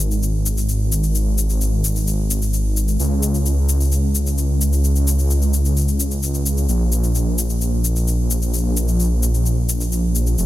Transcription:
Already playing: detuned saw bass G#1
0.11 shaker
0.23 shaker
0.46 shaker
0.57 shaker
0.69 shaker
0.92 shaker
1.03 shaker
1.15 shaker
1.38 shaker
1.50 shaker
1.61 shaker
1.84 shaker
1.96 shaker
2.07 shaker
2.31 shaker
2.42 shaker
2.54 shaker
2.77 shaker
2.88 shaker
3.00 detuned saw bass C#2, shaker
3.23 shaker
3.34 shaker
3.46 shaker
3.69 shaker
3.80 shaker
3.92 shaker
4.15 shaker
4.27 shaker
4.38 shaker
4.61 shaker
4.73 shaker
4.84 shaker
4.96 shaker
5.07 shaker
5.19 shaker
5.31 shaker
5.42 shaker
5.54 shaker
5.65 shaker
5.77 shaker
5.88 shaker
6.00 shaker
6.11 shaker
6.23 shaker
6.34 shaker
6.46 shaker
6.57 shaker
6.69 detuned saw bass A#1, shaker
6.92 shaker
7.04 shaker
7.15 shaker
7.38 shaker
7.50 shaker
7.61 shaker
7.84 shaker
7.96 shaker
8.08 shaker
8.31 shaker
8.42 shaker
8.54 shaker
8.77 shaker
8.88 shaker
9.00 shaker
9.23 shaker
9.34 shaker
9.46 shaker
9.69 shaker
9.81 shaker
9.92 shaker
10.15 shaker
10.27 shaker
10.38 detuned saw bass F1, shaker

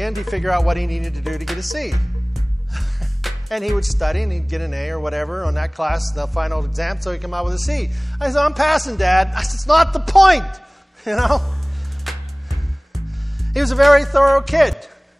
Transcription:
Already playing: 808-style bass G#1
0.16 closed hi-hat
0.27 cross-stick
0.37 808-style bass G#1, kick
0.60 808-style bass A#1, kick, closed hi-hat
1.04 closed hi-hat
1.26 cross-stick, closed hi-hat
1.33 closed hi-hat
1.41 closed hi-hat
1.48 clap, closed hi-hat
1.70 closed hi-hat
1.92 808-style bass A#1, kick, closed hi-hat
2.36 808-style bass F1, kick, closed hi-hat
2.69 808-style bass C2
2.80 808-style bass F1, closed hi-hat
3.02 808-style bass F1, open hi-hat
3.25 clap, closed hi-hat
3.46 closed hi-hat
3.57 closed hi-hat
3.68 808-style bass F1, kick, closed hi-hat
3.90 808-style bass F1, kick
4.13 808-style bass C#2
5.45 808-style bass C#2
5.89 808-style bass G#1
6.33 808-style bass G#1
6.55 808-style bass G#1
7.43 808-style bass G#1
7.65 808-style bass A#1
8.98 808-style bass A#1
9.42 808-style bass F1
9.75 808-style bass C2
9.86 808-style bass F1
10.08 808-style bass F1
11.18 808-style bass C#2, kick, closed hi-hat, crash
11.63 closed hi-hat
11.85 closed hi-hat
11.92 closed hi-hat
11.99 closed hi-hat
12.07 clap, closed hi-hat
12.29 closed hi-hat
12.51 808-style bass C#2, kick, closed hi-hat
12.95 808-style bass G#1, kick, closed hi-hat
13.39 808-style bass G#1, closed hi-hat
13.61 808-style bass G#1, closed hi-hat
13.69 closed hi-hat
13.76 closed hi-hat
13.83 clap, closed hi-hat
14.05 closed hi-hat
14.27 closed hi-hat
14.49 808-style bass G#1, kick

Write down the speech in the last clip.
end, he'd figure out what he needed to do to get a C. and he would study and he'd get an A or whatever on that class, the final exam, so he'd come out with a C. I said, I'm passing, Dad. I said, it's not the point, you know? He was a very thorough kid.